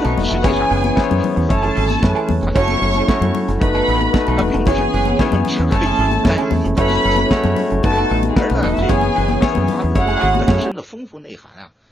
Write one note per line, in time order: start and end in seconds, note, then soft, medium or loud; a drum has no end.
0.00 0.43 A3 medium
0.00 0.46 A3 medium
0.00 0.43 B3 medium
0.00 1.48 B3 medium
0.00 0.43 D#4 medium
0.00 0.46 D#4 medium
0.00 0.46 F#4 medium
0.00 0.45 B4 loud
0.05 0.14 B1 loud
0.05 0.17 F#3 medium
0.05 0.17 B3 medium
0.05 0.17 D#4 medium
0.05 0.18 A4 medium
0.05 closed hi-hat soft
0.05 muted conga soft
0.09 0.17 C#4 medium
0.09 0.18 C#5 medium
0.18 0.27 E1 medium
0.18 0.26 D#4 medium
0.18 0.26 D#5 medium
0.18 muted clean electric guitar stroke soft
0.18 open hi-hat medium
0.18 high conga medium
0.18 low conga medium
0.26 0.35 E4 medium
0.26 0.35 E5 medium
0.30 0.45 F1 medium
0.30 muted clean electric guitar stroke soft
0.30 closed hi-hat medium
0.35 0.44 F#4 medium
0.35 0.44 F#5 medium
0.43 0.63 F#1 loud
0.43 1.49 E3 medium
0.43 0.59 G#3 medium
0.43 0.83 B3 loud
0.43 0.59 B3 medium
0.43 0.83 C#4 medium
0.43 1.49 C#4 medium
0.43 0.84 E4 medium
0.43 0.59 E4 medium
0.43 1.21 G#4 medium
0.43 0.84 G#4 medium
0.43 0.60 G#4 loud
0.43 0.84 C#5 loud
0.43 1.21 G#5 loud
0.43 kick loud
0.43 closed hi-hat medium
0.56 closed hi-hat soft
0.56 high conga medium
0.70 0.90 F#1 loud
0.70 0.82 G#3 medium
0.70 0.82 B3 medium
0.70 0.82 E4 medium
0.70 0.82 G#4 medium
0.70 open hi-hat medium
0.84 0.95 G#3 medium
0.84 0.95 B3 medium
0.84 0.95 E4 medium
0.84 0.96 G#4 medium
0.84 closed hi-hat soft
0.84 high conga medium
0.96 1.36 B3 loud
0.96 1.36 C#4 medium
0.96 1.37 E4 medium
0.96 1.37 G#4 medium
0.96 1.03 C5 loud
0.96 muted clean electric guitar stroke soft
0.96 muted fingered electric bass stroke soft
0.96 kick loud
0.96 snare loud
1.04 1.40 C#5 loud
1.10 1.20 F#2 medium
1.10 muted clean electric guitar stroke medium
1.10 closed hi-hat soft
1.10 muted conga soft
1.10 high conga medium
1.10 low conga medium
1.23 open hi-hat medium
1.23 low conga medium
1.36 1.46 E2 medium
1.36 muted clean electric guitar stroke soft
1.36 closed hi-hat medium
1.49 1.69 F#1 medium
1.49 2.55 E3 medium
1.49 1.89 A3 medium
1.49 2.55 A3 medium
1.49 1.89 C#4 medium
1.49 3.59 C#4 medium
1.49 1.89 E4 medium
1.49 2.27 A4 medium
1.49 1.90 A4 medium
1.49 1.90 C#5 loud
1.49 2.27 A5 loud
1.49 muted clean electric guitar stroke soft
1.49 kick loud
1.49 closed hi-hat medium
1.62 1.74 G#3 medium
1.62 1.75 C#4 medium
1.62 1.75 E4 medium
1.62 1.75 G#4 medium
1.62 closed hi-hat soft
1.75 1.96 G#1 loud
1.75 1.91 G#3 medium
1.75 1.88 C#4 medium
1.75 1.88 E4 medium
1.75 1.88 G#4 medium
1.75 open hi-hat medium
1.89 muted clean electric guitar stroke medium
1.89 closed hi-hat soft
1.89 high conga medium
2.02 2.12 F#2 loud
2.02 2.42 A3 medium
2.02 2.42 C#4 medium
2.02 2.43 E4 medium
2.02 2.43 G#4 medium
2.02 2.43 B4 loud
2.02 muted clean electric guitar stroke soft
2.02 kick loud
2.02 snare loud
2.02 muted conga soft
2.15 2.28 G#3 medium
2.15 2.28 C#4 medium
2.15 2.28 E4 medium
2.15 2.29 G#4 medium
2.15 closed hi-hat soft
2.29 2.39 E2 medium
2.29 muted clean electric guitar stroke soft
2.29 open hi-hat medium
2.29 high conga medium
2.29 low conga medium
2.42 2.52 F1 loud
2.42 muted clean electric guitar stroke soft
2.42 closed hi-hat medium
2.55 2.75 F#1 loud
2.55 3.60 F#3 medium
2.55 2.95 A3 medium
2.55 2.71 A3 medium
2.55 2.95 C#4 medium
2.55 2.71 C#4 medium
2.55 2.95 E4 medium
2.55 2.71 E4 medium
2.55 3.61 E4 medium
2.55 2.96 F#4 loud
2.55 3.60 A4 medium
2.55 2.71 A4 medium
2.55 3.33 C#5 loud
2.55 2.96 C#5 loud
2.55 3.33 C#6 loud
2.55 kick loud
2.55 closed hi-hat medium
2.68 closed hi-hat soft
2.68 muted conga soft
2.68 high conga medium
2.81 3.01 F#1 loud
2.81 2.94 A3 medium
2.81 2.94 C#4 medium
2.81 2.94 E4 medium
2.81 2.94 A4 medium
2.81 open hi-hat medium
2.94 3.07 A3 medium
2.94 3.07 C#4 medium
2.94 3.07 E4 medium
2.94 3.07 A4 medium
2.94 closed hi-hat soft
2.94 high conga medium
3.08 3.48 A3 medium
3.08 3.48 C#4 medium
3.08 3.48 E4 medium
3.08 3.48 F#4 medium
3.08 3.49 C#5 loud
3.08 muted clean electric guitar stroke soft
3.08 muted fingered electric bass stroke medium
3.08 kick loud
3.08 snare loud
3.08 muted conga soft
3.21 3.31 F#2 loud
3.21 muted clean electric guitar stroke soft
3.21 closed hi-hat soft
3.21 muted conga soft
3.21 high conga medium
3.21 low conga medium
3.34 open hi-hat medium
3.34 low conga medium
3.48 3.58 F#1 medium
3.48 muted clean electric guitar stroke soft
3.48 snare soft
3.48 closed hi-hat medium
3.60 3.80 F#1 medium
3.60 4.01 A3 medium
3.60 4.66 A3 medium
3.60 4.01 B3 medium
3.60 5.71 B3 medium
3.60 4.66 D#4 medium
3.60 4.01 D#4 medium
3.60 4.01 F#4 medium
3.60 4.38 B4 medium
3.60 4.01 B4 loud
3.60 4.39 B5 loud
3.60 muted clean electric guitar stroke soft
3.60 kick loud
3.60 closed hi-hat medium
3.75 3.87 F#3 medium
3.75 3.87 B3 medium
3.75 3.88 D#4 medium
3.75 3.88 A4 medium
3.75 closed hi-hat soft
3.87 4.07 A1 loud
3.87 4.00 F#3 medium
3.87 4.00 B3 medium
3.87 4.00 D#4 medium
3.87 3.99 A4 medium
3.87 open hi-hat medium
4.01 muted clean electric guitar stroke soft
4.01 closed hi-hat soft
4.01 high conga medium
4.13 4.53 A3 medium
4.13 4.53 B3 medium
4.13 4.54 D#4 medium
4.13 4.54 F#4 medium
4.13 4.21 A4 medium
4.13 muted clean electric guitar stroke soft
4.13 kick loud
4.13 snare loud
4.13 muted conga soft
4.21 4.57 B4 medium
4.27 4.37 B1 loud
4.27 4.39 F#3 medium
4.27 4.40 B3 medium
4.27 4.40 D#4 medium
4.27 4.40 A4 medium
4.27 closed hi-hat soft
4.27 muted conga soft
4.39 4.50 E1 medium
4.39 muted clean electric guitar stroke soft
4.39 open hi-hat medium
4.39 high conga medium
4.39 low conga medium
4.54 4.67 F1 medium
4.54 muted clean electric guitar stroke medium
4.54 closed hi-hat medium
4.65 4.86 F#1 loud
4.65 4.82 E3 medium
4.65 5.71 E3 medium
4.65 5.06 B3 medium
4.65 4.82 B3 medium
4.65 5.06 C#4 medium
4.65 7.81 C#4 medium
4.65 4.83 C#4 medium
4.65 5.07 E4 medium
4.65 5.44 G#4 loud
4.65 5.07 G#4 medium
4.65 4.83 G#4 medium
4.65 5.07 C#5 loud
4.65 5.44 G#5 loud
4.65 kick loud
4.65 closed hi-hat medium
4.65 muted conga soft
4.78 closed hi-hat soft
4.78 high conga medium
4.93 5.12 F#1 loud
4.93 5.06 E3 medium
4.93 5.06 B3 medium
4.93 5.06 C#4 medium
4.93 5.06 G#4 medium
4.93 open hi-hat medium
5.05 5.18 E3 medium
5.05 5.18 B3 medium
5.05 5.19 C#4 medium
5.05 5.19 G#4 medium
5.05 closed hi-hat soft
5.05 high conga medium
5.19 5.59 B3 loud
5.19 5.59 C#4 medium
5.19 5.59 E4 medium
5.19 5.60 G#4 medium
5.19 5.60 C#5 loud
5.19 muted clean electric guitar stroke soft
5.19 muted fingered electric bass stroke medium
5.19 kick loud
5.19 snare loud
5.19 muted conga soft
5.32 5.42 F#2 medium
5.32 muted clean electric guitar stroke soft
5.32 closed hi-hat soft
5.32 muted conga soft
5.32 high conga medium
5.32 low conga medium
5.45 open hi-hat medium
5.45 low conga medium
5.59 5.69 E2 medium
5.59 muted clean electric guitar stroke soft
5.59 closed hi-hat soft
5.71 5.91 F#1 loud
5.71 6.77 E3 medium
5.71 6.11 A3 medium
5.71 6.77 A3 medium
5.71 6.12 C#4 medium
5.71 6.12 E4 medium
5.71 6.12 A4 medium
5.71 6.50 A4 loud
5.71 6.12 C#5 loud
5.71 6.50 A5 loud
5.71 muted clean electric guitar stroke soft
5.71 kick loud
5.71 closed hi-hat medium
5.71 muted conga soft
5.83 5.98 G#3 soft
5.83 5.98 C#4 medium
5.83 5.98 E4 medium
5.83 5.98 G#4 medium
5.83 closed hi-hat soft
5.83 muted conga soft
5.98 6.18 G#1 loud
5.98 6.14 G#3 medium
5.98 6.11 C#4 medium
5.98 6.11 E4 loud
5.98 6.11 G#4 loud
5.98 open hi-hat medium
6.11 muted clean electric guitar stroke medium
6.11 closed hi-hat soft
6.11 high conga medium
6.24 6.35 F#2 loud
6.24 6.64 A3 medium
6.24 6.64 C#4 medium
6.24 6.65 E4 medium
6.24 6.65 G#4 medium
6.24 6.65 C#5 medium
6.24 muted clean electric guitar stroke soft
6.24 kick loud
6.24 snare loud
6.24 muted conga soft
6.38 6.51 G#3 medium
6.38 6.51 C#4 medium
6.38 6.51 E4 medium
6.38 6.51 G#4 medium
6.38 closed hi-hat medium
6.38 muted conga soft
6.51 6.61 E2 loud
6.51 muted clean electric guitar stroke medium
6.51 open hi-hat medium
6.51 high conga medium
6.51 low conga medium
6.65 6.75 F1 loud
6.65 muted clean electric guitar stroke soft
6.65 closed hi-hat medium
6.76 6.97 F#1 loud
6.76 6.93 F#3 medium
6.76 7.83 F#3 medium
6.76 7.17 A3 loud
6.76 7.17 C#4 loud
6.76 6.94 C#4 medium
6.76 7.18 E4 medium
6.76 7.83 E4 medium
6.76 6.94 E4 medium
6.76 7.18 F#4 medium
6.76 7.83 A4 medium
6.76 6.94 A4 medium
6.76 7.56 B4 loud
6.76 7.18 C#5 loud
6.76 7.56 B5 loud
6.76 kick loud
6.76 closed hi-hat medium
6.76 muted conga soft
6.90 closed hi-hat soft
6.90 muted conga soft
6.90 high conga medium
7.04 7.24 F#1 loud
7.04 7.17 F#3 medium
7.04 7.17 C#4 medium
7.04 7.17 E4 medium
7.04 7.17 A4 medium
7.04 open hi-hat medium
7.16 7.30 F#3 medium
7.16 7.30 C#4 medium
7.16 7.30 E4 medium
7.16 7.30 A4 medium
7.16 closed hi-hat soft
7.16 high conga medium
7.30 7.37 G#3 medium
7.30 7.70 C#4 medium
7.30 7.71 E4 medium
7.30 7.71 F#4 loud
7.30 7.71 C#5 loud
7.30 muted clean electric guitar stroke soft
7.30 muted fingered electric bass stroke medium
7.30 kick medium
7.30 snare loud
7.36 7.73 A3 loud
7.44 7.54 F#2 loud
7.44 muted clean electric guitar stroke medium
7.44 closed hi-hat soft
7.44 muted conga soft
7.44 high conga medium
7.44 low conga medium
7.56 open hi-hat medium
7.56 low conga medium
7.70 7.81 F#1 medium
7.70 muted clean electric guitar stroke soft
7.70 closed hi-hat medium
7.83 8.03 F#1 medium
7.83 8.23 A3 medium
7.83 8.89 A3 medium
7.83 8.24 B3 medium
7.83 9.93 B3 medium
7.83 8.24 D#4 medium
7.83 8.89 D#4 medium
7.83 8.24 F#4 medium
7.83 8.22 A4 medium
7.83 8.24 B4 loud
7.83 8.22 A5 loud
7.83 muted clean electric guitar stroke soft
7.83 kick loud
7.83 closed hi-hat medium
7.83 muted conga soft
7.96 8.09 F#3 soft
7.96 8.09 B3 medium
7.96 8.09 D#4 medium
7.96 8.09 A4 medium
7.96 closed hi-hat soft
7.96 muted conga soft
8.10 8.30 A1 loud
8.10 8.26 F#3 medium
8.10 8.24 B3 medium
8.10 8.23 D#4 medium
8.10 8.23 A4 medium
8.10 open hi-hat medium
8.23 muted clean electric guitar stroke medium
8.23 closed hi-hat medium
8.23 high conga medium
8.29 8.37 G#3 medium
8.29 8.37 G#4 medium
8.35 8.76 A3 medium
8.35 8.45 A3 medium
8.35 8.76 B3 medium
8.35 8.76 D#4 medium
8.35 8.76 F#4 medium
8.35 8.45 A4 medium
8.35 8.77 B4 medium
8.35 kick loud
8.35 snare loud
8.46 8.54 B3 medium
8.46 8.55 B4 medium
8.46 closed hi-hat soft
8.50 8.60 B1 loud
8.50 muted clean electric guitar stroke medium
8.50 muted conga soft
8.55 8.63 C#4 medium
8.55 8.63 C#5 medium
8.63 8.73 E1 medium
8.63 8.78 F#3 medium
8.63 8.76 B3 loud
8.63 8.75 D#4 medium
8.63 8.73 D#4 medium
8.63 8.75 A4 loud
8.63 8.73 D#5 medium
8.63 open hi-hat medium
8.63 high conga medium
8.63 low conga medium
8.73 8.81 E4 medium
8.73 8.81 E5 medium
8.73 muted clean electric guitar stroke soft
8.73 closed hi-hat medium
8.78 8.87 F1 loud
8.78 8.90 F#4 medium
8.78 8.90 F#5 medium
8.89 9.09 F#1 loud
8.89 9.05 E3 loud
8.89 9.94 E3 medium
8.89 9.29 B3 loud
8.89 9.05 B3 loud
8.89 9.29 C#4 medium
8.89 10.72 C#4 medium
8.89 9.05 C#4 loud
8.89 9.29 E4 medium
8.89 9.29 G#4 loud
8.89 9.05 G#4 loud
8.89 9.68 G#4 medium
8.89 9.30 C#5 loud
8.89 9.68 G#5 loud
8.89 kick loud
8.89 closed hi-hat medium
8.89 muted conga soft
9.01 closed hi-hat soft
9.01 high conga medium
9.15 9.36 F#1 loud
9.15 9.28 E3 medium
9.15 9.28 B3 medium
9.15 9.28 C#4 medium
9.15 9.28 G#4 medium
9.15 open hi-hat medium
9.29 9.41 E3 medium
9.29 9.41 B3 medium
9.29 9.41 C#4 medium
9.29 9.41 G#4 medium
9.29 closed hi-hat medium
9.29 high conga medium
9.41 9.81 B3 loud
9.41 9.81 C#4 medium
9.41 9.82 E4 loud
9.41 9.82 G#4 medium
9.41 9.82 C#5 loud
9.41 muted clean electric guitar stroke soft
9.41 muted fingered electric bass stroke medium
9.41 kick loud
9.41 snare loud
9.41 muted conga soft
9.55 9.66 F#2 medium
9.55 muted clean electric guitar stroke soft
9.55 closed hi-hat soft
9.55 muted conga soft
9.55 high conga medium
9.55 low conga medium
9.68 open hi-hat medium
9.68 low conga medium
9.82 9.93 E2 loud
9.82 muted clean electric guitar stroke soft
9.82 closed hi-hat medium
9.95 10.15 F#1 loud
9.95 10.35 A3 medium
9.95 10.72 A3 medium
9.95 10.35 C#4 medium
9.95 10.35 E4 medium
9.95 10.72 F#4 medium
9.95 10.35 G#4 medium
9.95 10.72 G#4 medium
9.95 10.35 C#5 loud
9.95 10.72 F#5 loud
9.95 muted clean electric guitar stroke soft
9.95 kick loud
9.95 closed hi-hat medium
9.95 muted conga soft
10.08 10.19 G#3 soft
10.08 10.20 C#4 medium
10.08 10.20 E4 medium
10.08 10.20 G#4 medium
10.08 closed hi-hat soft
10.08 muted conga soft
10.21 10.41 G#1 loud
10.21 10.36 G#3 loud
10.21 10.33 C#4 medium
10.21 10.33 E4 loud
10.21 10.33 G#4 loud
10.21 open hi-hat medium
10.34 muted clean electric guitar stroke medium
10.34 closed hi-hat medium
10.34 high conga medium
10.46 10.58 F#2 loud
10.46 10.63 G#3 medium
10.46 10.72 A3 medium
10.46 10.59 C#4 medium
10.46 10.72 C#4 medium
10.46 10.59 E4 medium
10.46 10.72 E4 medium
10.46 10.58 G#4 loud
10.46 10.72 G#4 medium
10.46 10.72 C#5 medium
10.46 kick loud
10.46 snare loud
10.46 muted conga soft
10.59 muted clean electric guitar stroke soft
10.59 closed hi-hat soft
10.59 muted conga soft